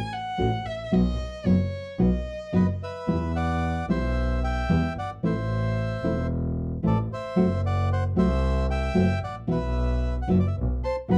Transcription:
Already playing: G#5
0.12 F#5
0.38 A1 A3 C#4 F#4
0.65 A1 E5
0.92 B1 B2 F#3 B3 D#4 F#4 D#5
1.45 F#1 B2 F#3 B3 D#4 F#4 C#5
1.99 B1 B2 F#3 B3 D#4 F#4 D#5
2.53 F#1 B2 F#3 B3 D#4 F#4 B4 D#5
2.83 B4 E5
3.07 E2 B2 E3 G3 B3 E4
3.36 D5 F#5
3.88 B1 B2 E3 G3 B3 E4 C5 E5
4.44 E5 G5
4.69 E2 B2 E3 G3 B3 E4
4.97 G1 D5 F#5
5.23 A1 E3 A3 C4 E4 C5 E5
6.03 E1 E3 A3 C4 E4
6.83 A1 E3 A3 C4 E4 A4
6.87 D5
7.13 C5 E5
7.36 F#1 F#3 A3 C4 F#4
7.66 D5 F#5
7.93 C5 F#5
8.16 C2 F#3 A3 C4 F#4 C5 E5
8.71 E5 G5
8.94 F#1 F#3 A3 C4 F#4
9.21 A1 D5 F#5
9.47 B1 B2 E3 B3 E4 F#4 E5
9.52 B4
10.22 F#5
10.27 F#1 B2 F#3 B3 D#4 F#4 E5
10.40 D5
10.47 E5
10.56 B1
10.84 C5 A5 C6
11.08 F#1 B2 F#3 B3 D#4 F#4 B4
11.12 F#5 B5

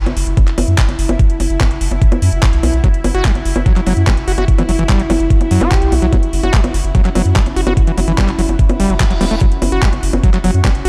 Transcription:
Already playing: C#4 E4 F#4 F#5 A5
0.06 F#1, closed hi-hat, high bongo
0.17 F#1, open hi-hat
0.27 F#1, closed hi-hat
0.37 kick, closed hi-hat, high bongo
0.47 clap, closed hi-hat
0.58 F#1, open hi-hat, high bongo
0.68 F#2
0.78 kick, clap, closed hi-hat
0.89 F#1, closed hi-hat, high bongo
0.99 F#1, open hi-hat
1.09 F#1, closed hi-hat, high bongo
1.19 kick, closed hi-hat
1.30 closed hi-hat
1.40 F#1, open hi-hat, high bongo
1.50 F#1, closed hi-hat
1.61 kick, clap, closed hi-hat, high bongo
1.71 F#1, closed hi-hat
1.81 F#1, open hi-hat
1.91 F#1, high bongo
2.02 kick, closed hi-hat
2.12 closed hi-hat, high bongo
2.22 F#2, open hi-hat
2.32 F#1, closed hi-hat
2.43 kick, clap, closed hi-hat, high bongo
2.53 B1, closed hi-hat
2.63 B1, open hi-hat, high bongo
2.73 B1, closed hi-hat
2.84 F#3, kick, closed hi-hat, high bongo
2.94 C#6, closed hi-hat
3.04 F#1, open hi-hat, high bongo
3.15 F#1 F#4, closed hi-hat
3.25 F#3, kick, clap, closed hi-hat
3.35 F#1, closed hi-hat, high bongo
3.45 F#1, open hi-hat
3.56 F#1, high bongo
3.66 F#3, kick, closed hi-hat
3.76 F#3, clap, closed hi-hat
3.87 F#1 F#3, open hi-hat, high bongo
3.97 F#2, closed hi-hat
4.07 G3, kick, clap, closed hi-hat, high bongo
4.17 F#1, closed hi-hat
4.28 F#1 F#4, open hi-hat
4.38 F#1 F#4, closed hi-hat, high bongo
4.48 kick, closed hi-hat
4.58 E3, closed hi-hat, high bongo
4.69 F#1 F#3, open hi-hat
4.79 F#1 E3, closed hi-hat
4.89 G3, kick, clap, closed hi-hat, high bongo
5.00 F#1 F#3, closed hi-hat
5.10 F#1 F#3, open hi-hat, high bongo
5.20 F#1, closed hi-hat
5.30 kick, closed hi-hat
5.41 closed hi-hat, high bongo
5.51 F#2 F#3, open hi-hat
5.61 F#1 F#4, closed hi-hat, high bongo
5.71 G4, kick, clap, closed hi-hat
5.82 B1, closed hi-hat
5.92 B1 F#4, open hi-hat, high bongo
6.02 B1 F#3, closed hi-hat
6.13 F#3, kick, closed hi-hat, high bongo
6.23 B5, closed hi-hat
6.33 F#1, open hi-hat
6.43 F#1 F#4, closed hi-hat, high bongo
6.54 F#3, kick, clap, closed hi-hat
6.64 F#1, closed hi-hat, high bongo
6.74 F#1, open hi-hat
6.84 F#1, closed hi-hat
6.95 F#3, kick, closed hi-hat, high bongo
7.05 F#3, clap, closed hi-hat
7.15 F#1 F#3, open hi-hat, high bongo
7.26 F#2, closed hi-hat
7.36 G3, kick, clap, closed hi-hat
7.46 F#1, closed hi-hat, high bongo
7.56 F#1 F#4, open hi-hat
7.67 F#1 F#4, closed hi-hat, high bongo
7.77 kick, closed hi-hat
7.87 E3, closed hi-hat
7.97 F#1 F#3, open hi-hat, high bongo
8.08 F#1 E3, closed hi-hat
8.18 G3, kick, clap, closed hi-hat, high bongo
8.28 F#1 F#3, clap, closed hi-hat
8.39 F#1 F#3, open hi-hat
8.49 F#1, closed hi-hat, high bongo
8.59 kick, closed hi-hat, reverse cymbal
8.69 closed hi-hat, high bongo
8.80 F#1 G3, open hi-hat
8.90 F#1 F#3, closed hi-hat
9.00 F#3, kick, clap, closed hi-hat, high bongo
9.10 E1 F#3, closed hi-hat
9.21 E1 G3, open hi-hat, high bongo
9.31 E1 A3, closed hi-hat
9.41 F#3 F#4, kick, closed hi-hat, high bongo
9.52 C#6, closed hi-hat
9.62 F#1, open hi-hat, high bongo
9.72 F#1 F#4, closed hi-hat
9.82 F#3, kick, clap, closed hi-hat
9.93 F#1, closed hi-hat, high bongo
10.03 F#1, open hi-hat
10.13 F#1, closed hi-hat, high bongo
10.23 F#3, kick, closed hi-hat
10.34 F#3, clap, closed hi-hat
10.44 F#1 F#3, open hi-hat, high bongo
10.54 F#2, closed hi-hat
10.65 G3, kick, clap, closed hi-hat, high bongo
10.75 F#1, closed hi-hat
10.85 F#1 F#4, open hi-hat

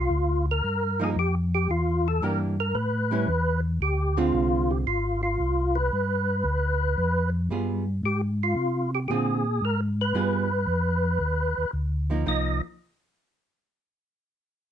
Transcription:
0.00 F4
0.10 D2
0.51 A#4
0.64 G2
1.00 F3 A#3 D#4
1.04 G#4
1.16 F2 G4
1.55 G4
1.69 E2 F4
2.08 A4
2.22 G2 E3 A#3 D4 G4 A#4
2.60 A#4
2.75 A2 B4
3.11 G3 C#4 E4
3.28 E2
3.81 D2 G4
4.17 D3 G#3 C4 F4
4.34 C2
4.71 G4
4.86 G#1 F4
5.23 F4
5.40 C2
5.75 B4
5.93 G2
6.44 D2
6.98 F2
7.50 G2 G3 B3 F4 G#4
8.03 G#2 G4
8.43 F4
8.56 C3
8.95 G4
9.08 A#2 D3 C4 F4 G4 G#4
9.62 G#2 A#4
10.01 B4
10.15 G2 G3 B3 F4 G#4
10.67 F2
11.20 D#2
11.57 D#2
11.73 D2
12.10 F3 A#3 D#4
12.26 C2 F3 A#3 D#4 D#5

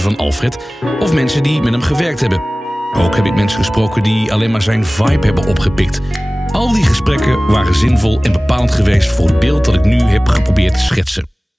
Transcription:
Already playing: C#3 C#4 D#4 F4 G#4 C5 D#5
0.00 C5
0.18 F4
0.53 A#4
0.70 C5
0.82 B2 C#4
0.86 B3 D#4 F#4 C#5
0.92 G#4
0.98 A#4
1.22 D#4
1.56 C#5
1.92 A#4 F#5
2.20 A5
2.27 D#4 A#5
2.62 A#4 A#5
2.93 A2 A3 C#4
2.97 E4 B4 A5
3.03 A#4
3.09 B4
3.32 C#4
3.66 B4
4.03 G#4
4.38 C#4
4.73 F#4
4.88 G#4
5.04 F#1 F#3 C#4 G#4, kick, closed hi-hat
5.11 G#4 A#4
5.42 A#3, closed hi-hat
5.77 G#4, closed hi-hat
6.11 F4 F#5, closed hi-hat
6.15 finger snap
6.46 A#3, closed hi-hat
6.50 A#5
6.82 C2 F4 C#6, kick, closed hi-hat
7.14 C#4 D#4 F4 D#5
7.18 C#2 G#4 C6, closed hi-hat
7.24 D#5
7.52 F4, closed hi-hat
7.88 D#5, kick, closed hi-hat
7.92 F5
8.23 C5, finger snap, closed hi-hat
8.28 D#5
8.58 C2 F4, closed hi-hat
8.90 C5 D#5
8.94 A#1 C#5, kick, closed hi-hat
9.26 B1 B3 D#4 F#4 C#5, kick, closed hi-hat
9.32 A#4 C#5
9.65 D#4 D#5, closed hi-hat
10.00 C#5 F#5, closed hi-hat
10.29 D5
10.33 A#4, finger snap, closed hi-hat
10.38 D#5
10.69 D#4, closed hi-hat
10.74 F#5

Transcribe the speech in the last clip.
van Alfred, of mensen die met hem gewerkt hebben. Ook heb ik mensen gesproken die alleen maar zijn vibe hebben opgepikt. Al die gesprekken waren zinvol en bepalend geweest voor het beeld dat ik nu heb geprobeerd te schetsen.